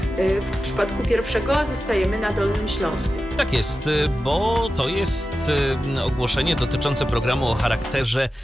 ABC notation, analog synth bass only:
X:1
M:4/4
L:1/16
Q:1/4=119
K:Clyd
V:1 name="Analog synth bass" clef=bass
z2 C,, C,, z C,, z C,, z2 C,, C,, z C,, z C,, | z2 G,,, G,,, z C,, z C,, z2 C,, C,, z C,, z C,, | z2 E,, E,, z E,, z E,, z2 E,, E,, z E,, z E,, | z2 D,, A,,, z D,, z D,, z2 D,, D,, z A,,, z A,,, |]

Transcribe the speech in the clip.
y, w przypadku pierwszego zostajemy na Dolnym Śląsku. Tak jest, y, bo to jest y, ogłoszenie dotyczące programu o charakterze